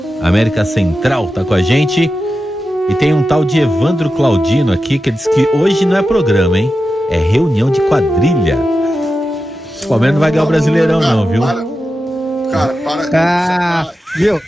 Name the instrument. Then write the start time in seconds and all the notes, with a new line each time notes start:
french horn
0.04 D#4
0.92 F4
1.34 F#4
2.21 G#4
2.65 F#4
3.53 E4
3.98 E4
5.26 A4
5.66 G4
6.06 A#4
6.46 A4
7.67 G4
8.09 F4
8.52 E4
8.94 D4
9.82 G3
10.26 A3
11.24 A#3
11.69 D4
11.76 C4
12.79 D4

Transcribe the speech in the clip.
América Central, tá com a gente. E tem um tal de Evandro Claudino aqui que diz que hoje não é programa, hein? É reunião de quadrilha. O Palmeiras não vai ganhar o Brasileirão, Cara, não, viu? Para, cara, para. Ah, viu?